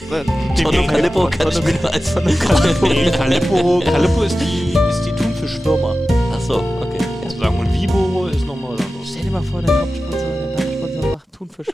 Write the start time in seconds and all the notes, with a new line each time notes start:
Already playing: F1 F3 A3 C4 G4 A4 F5
0.28 C2 C5 A5, kick, ride
0.50 G5, kick
0.72 A4 F5, kick, snare, ride
0.96 E5, snare
1.17 F1, ride
1.40 D5
1.62 C5, mid tom, ride
2.07 E1 D5, floor tom, ride
2.29 floor tom
2.51 A1 C3 C4 E4 D5, kick, crash, ride
2.95 E4 C5, ride
3.41 E3, snare, ride
3.85 E2 E4 A#4, snare, ride
4.08 kick
4.30 A3 A4, ride
4.75 A1 D5, kick, ride
5.19 snare, ride
5.64 F1 C5, ride
6.09 A#1 C#3 A#3 G4 A#4, kick, ride
6.53 F4 A4, ride
6.99 A#3, snare, ride
7.44 F2 F4, kick, ride
7.66 kick
7.88 A#3, kick, ride
8.33 A#1, kick, ride
8.78 snare, ride
9.22 G1, ride
9.67 C2 C3 C4 E4 D5, kick, ride
10.12 G4 C5, ride
10.57 C4, snare, ride
11.02 G1 G4 A#4, snare, ride